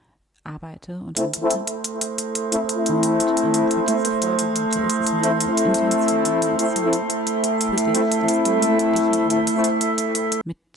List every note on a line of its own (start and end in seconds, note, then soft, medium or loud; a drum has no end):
1.17 1.23 A3 medium
1.17 10.41 A3 medium
1.17 1.23 C4 medium
1.17 10.41 E4 medium
1.17 1.23 E4 medium
1.17 10.41 A4 medium
1.17 6.57 C5 medium
1.17 closed hi-hat medium
1.34 closed hi-hat medium
1.42 1.53 A3 medium
1.42 1.53 C4 medium
1.42 1.53 E4 medium
1.50 closed hi-hat medium
1.67 closed hi-hat medium
1.84 closed hi-hat medium
2.01 closed hi-hat medium
2.18 closed hi-hat medium
2.35 closed hi-hat medium
2.52 2.59 A3 medium
2.52 2.59 C4 medium
2.52 2.59 E4 medium
2.52 closed hi-hat medium
2.69 closed hi-hat medium
2.78 3.86 A3 medium
2.78 3.86 C4 medium
2.78 3.86 E4 medium
2.86 closed hi-hat medium
3.03 closed hi-hat medium
3.20 closed hi-hat medium
3.37 closed hi-hat medium
3.54 closed hi-hat medium
3.71 closed hi-hat medium
3.88 3.95 A3 medium
3.88 3.95 C4 medium
3.88 3.95 E4 medium
3.88 closed hi-hat medium
4.05 closed hi-hat medium
4.22 closed hi-hat medium
4.39 closed hi-hat medium
4.56 closed hi-hat medium
4.73 closed hi-hat medium
4.90 closed hi-hat medium
5.07 closed hi-hat medium
5.23 5.30 A3 medium
5.23 5.30 C4 medium
5.23 5.30 E4 medium
5.23 closed hi-hat medium
5.40 closed hi-hat medium
5.49 6.57 A3 medium
5.49 6.57 C4 medium
5.49 6.57 E4 medium
5.57 closed hi-hat medium
5.74 closed hi-hat medium
5.91 closed hi-hat medium
6.08 closed hi-hat medium
6.25 closed hi-hat medium
6.42 closed hi-hat medium
6.59 6.66 A3 medium
6.59 6.66 C4 medium
6.59 6.66 E4 medium
6.59 10.41 E5 medium
6.59 closed hi-hat medium
6.76 closed hi-hat medium
6.84 6.95 A3 medium
6.84 6.95 C4 medium
6.84 6.95 E4 loud
6.93 closed hi-hat medium
7.10 closed hi-hat medium
7.27 closed hi-hat medium
7.44 closed hi-hat medium
7.61 closed hi-hat medium
7.78 closed hi-hat medium
7.95 8.01 A3 medium
7.95 8.01 C4 medium
7.95 8.01 E4 medium
7.95 closed hi-hat medium
8.12 closed hi-hat medium
8.20 9.28 A3 medium
8.20 9.28 C4 medium
8.20 9.28 E4 medium
8.28 closed hi-hat medium
8.45 closed hi-hat medium
8.62 closed hi-hat medium
8.79 closed hi-hat medium
8.96 closed hi-hat medium
9.13 closed hi-hat medium
9.30 9.37 A3 medium
9.30 9.37 C4 medium
9.30 9.37 E4 medium
9.30 closed hi-hat medium
9.47 closed hi-hat medium
9.56 9.66 A3 medium
9.56 9.66 C4 medium
9.56 9.66 E4 loud
9.64 closed hi-hat medium
9.81 closed hi-hat medium
9.98 closed hi-hat medium
10.15 closed hi-hat medium
10.32 closed hi-hat medium